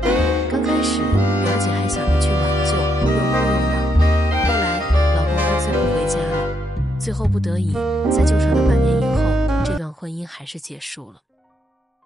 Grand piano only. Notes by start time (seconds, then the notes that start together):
0.03 A#3 C4 D#4 F#4
0.51 A#3 C4 D#4 G#4
1.14 B3 D4 F4 G4
3.02 A#3 C4 D#4 G4
5.69 B3 D4 F4 G4
8.04 A#3 C4 D4 D#4 G4
8.51 A#3 C4 D4 D#4 G4